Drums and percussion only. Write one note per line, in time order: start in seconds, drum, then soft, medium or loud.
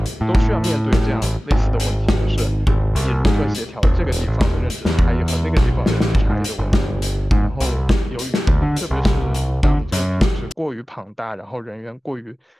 0.06 closed hi-hat medium
0.35 kick loud
0.64 closed hi-hat medium
0.93 kick loud
0.93 snare loud
1.22 closed hi-hat medium
1.51 kick loud
1.80 closed hi-hat medium
2.08 kick loud
2.08 snare loud
2.38 closed hi-hat medium
2.67 kick loud
2.96 closed hi-hat medium
3.25 kick medium
3.25 snare loud
3.55 closed hi-hat medium
3.83 kick loud
4.12 closed hi-hat medium
4.41 kick loud
4.41 snare loud
4.70 closed hi-hat medium
4.85 snare medium
4.99 kick loud
5.28 closed hi-hat medium
5.57 kick loud
5.57 snare medium
5.86 snare medium
6.00 snare medium
6.15 kick medium
6.44 closed hi-hat medium
6.73 kick loud
6.73 snare loud
7.02 closed hi-hat medium
7.31 kick loud
7.60 closed hi-hat medium
7.89 kick medium
7.89 snare medium
8.19 closed hi-hat medium
8.34 snare medium
8.47 kick loud
8.76 closed hi-hat medium
9.05 kick loud
9.05 snare loud
9.34 closed hi-hat medium
9.63 kick loud
9.92 closed hi-hat medium
10.21 kick medium
10.21 snare loud